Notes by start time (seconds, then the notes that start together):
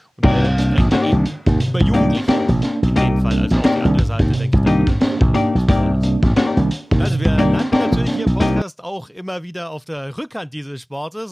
0.23 C2 C3 A#3 D#4 G4 D5, kick, crash
0.45 closed hi-hat
0.58 A#3 D4, closed hi-hat
0.78 A#1, kick, snare, closed hi-hat
0.91 A#3 D#4 G4 D5, muted slap bass stroke, snare, closed hi-hat
1.12 C2 D#3 A#3 D4, closed hi-hat
1.26 closed hi-hat
1.46 D#2 C3, kick, snare, closed hi-hat
1.60 C3, muted slap bass stroke, closed hi-hat
1.80 C2, kick, closed hi-hat
1.94 D#3 A#3 D4 D#4 G4 D5, closed hi-hat
2.15 A#3 D4, snare, closed hi-hat
2.28 A#3 D4 D#4 G4 D5, muted slap bass stroke, snare, closed hi-hat
2.49 A#1 C3, closed hi-hat
2.62 A#3 D4, snare, closed hi-hat
2.82 B1, closed hi-hat
2.96 C2 C3 A#3 D#4 G4 D#5, closed hi-hat
3.31 A#3 D4, closed hi-hat
3.51 A#1, snare, closed hi-hat
3.64 A#3 D#4 G4 D5, snare, closed hi-hat
3.85 C2 D#3 A#3 D4, closed hi-hat
3.99 kick, closed hi-hat
4.19 D#2 C3, kick, snare, closed hi-hat
4.32 C3, muted slap bass stroke, closed hi-hat
4.52 C2, kick, closed hi-hat
4.66 D#3 A#3 D4 D#4 G4 D#5, closed hi-hat
4.87 A#3 D4, kick, snare, closed hi-hat
5.01 A#3 D4, muted slap bass stroke, snare, closed hi-hat
5.21 A#1 C3, kick, closed hi-hat
5.34 A#3 D4 D#4 G4 D5, closed hi-hat
5.55 B1, closed hi-hat
5.68 C2 C3 A#3 D#4 G4 D5, kick, closed hi-hat
6.03 A#3 D4, closed hi-hat
6.23 A#1, kick, snare, closed hi-hat
6.36 A#3 D#4 G4 D5, muted slap bass stroke, snare, closed hi-hat
6.57 C2 D#3 A#3 D4, closed hi-hat
6.71 closed hi-hat
6.91 D#2 C3, kick, snare, closed hi-hat
7.05 C3, muted slap bass stroke, closed hi-hat
7.24 C2, kick, closed hi-hat
7.38 D#3 A#3 D4 D#4 G4 D5, closed hi-hat
7.59 A#3 D4, snare, closed hi-hat
7.72 A#3 D4 D#4 G4 D5, muted slap bass stroke, snare, closed hi-hat
7.92 A#1 C3, closed hi-hat
8.06 A#3 D4, snare, closed hi-hat
8.26 B1, closed hi-hat
8.40 C2 C3 A#3 D#4 G4 D#5, closed hi-hat